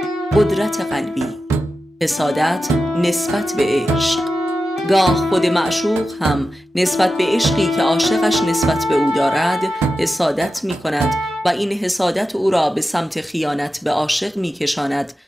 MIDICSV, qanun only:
0, 0, Header, 1, 2, 480
1, 0, Start_track
1, 0, Tempo, 593472
1, 1220, Time_signature, 4, 2, 24, 8
1, 10612, End_track
2, 0, Start_track
2, 0, Title_t, "Qanun"
2, 0, Program_c, 0, 107
2, 0, Note_on_c, 0, 64, 87
2, 23, Note_on_c, 0, 66, 83
2, 263, Note_off_c, 0, 64, 0
2, 266, Note_on_c, 0, 64, 76
2, 1085, Note_off_c, 0, 66, 0
2, 1392, Note_off_c, 0, 64, 0
2, 1704, Note_on_c, 0, 62, 67
2, 1757, Note_on_c, 0, 60, 60
2, 1812, Note_off_c, 0, 62, 0
2, 1815, Note_on_c, 0, 62, 68
2, 2128, Note_on_c, 0, 66, 58
2, 2180, Note_on_c, 0, 64, 77
2, 2653, Note_off_c, 0, 66, 0
2, 2657, Note_on_c, 0, 66, 86
2, 3023, Note_off_c, 0, 62, 0
2, 3054, Note_off_c, 0, 60, 0
2, 3137, Note_off_c, 0, 64, 0
2, 3140, Note_on_c, 0, 64, 82
2, 3375, Note_off_c, 0, 66, 0
2, 3378, Note_on_c, 0, 66, 95
2, 3865, Note_on_c, 0, 67, 89
2, 3914, Note_off_c, 0, 66, 0
2, 4037, Note_on_c, 0, 66, 60
2, 4085, Note_off_c, 0, 67, 0
2, 4100, Note_off_c, 0, 64, 0
2, 4103, Note_on_c, 0, 64, 79
2, 5099, Note_off_c, 0, 66, 0
2, 5229, Note_off_c, 0, 64, 0
2, 5548, Note_on_c, 0, 62, 77
2, 5593, Note_on_c, 0, 64, 68
2, 5652, Note_off_c, 0, 62, 0
2, 5655, Note_on_c, 0, 62, 76
2, 6031, Note_off_c, 0, 64, 0
2, 6034, Note_on_c, 0, 64, 84
2, 6078, Note_off_c, 0, 62, 0
2, 6081, Note_on_c, 0, 62, 73
2, 6141, Note_off_c, 0, 64, 0
2, 6145, Note_on_c, 0, 64, 80
2, 6273, Note_off_c, 0, 64, 0
2, 6277, Note_on_c, 0, 64, 82
2, 6519, Note_on_c, 0, 66, 94
2, 6759, Note_on_c, 0, 69, 91
2, 7290, Note_off_c, 0, 62, 0
2, 7402, Note_off_c, 0, 64, 0
2, 7582, Note_off_c, 0, 66, 0
2, 8398, Note_off_c, 0, 69, 0
2, 8897, Note_on_c, 0, 69, 78
2, 9123, Note_off_c, 0, 69, 0
2, 10612, End_track
0, 0, End_of_file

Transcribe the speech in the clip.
قدرت قلبی. حسادت نسبت به عشق. گاه خود معشوق هم نسبت به عشقی که عاشقش نسبت به او دارد حسادت می کند و این حسادت او را به سمت خیانت به عاشق می کشاند